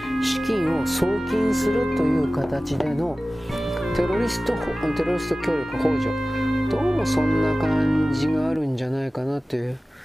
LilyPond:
<<
  \new Staff \with { instrumentName = "Oboe" } { \time 9/8 \key bes \mixolydian \tempo 4. = 63 aes'4 bes'4 c''4. r4 | r4 d''8 c''8 bes'8. g'16 aes'4 bes'8 | c''4. d''8 c''4 bes'4 r8 | }
  \new Staff \with { instrumentName = "Marimba" } { \time 9/8 \key bes \mixolydian c'8 c''8 c'8 f'8 c'8 aes'8 c'8 f'8 d'8 | bes8 bes'8 bes8 f'8 bes8 bes'8 d'8 f'8 d'8 | c'8 c''8 c'8 g'8 c'8 aes'8 c'8 ees'8 c'8 | }
  \new Staff \with { instrumentName = "Double bass" } { \clef bass \time 9/8 \key bes \mixolydian f,,1~ f,,8 | bes,,1~ bes,,8 | aes,,1~ aes,,8 | }
>>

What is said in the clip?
資金を送金するという形でのテロリストテロリスト協力補助。どうもそんな感じがあるんじゃないかなという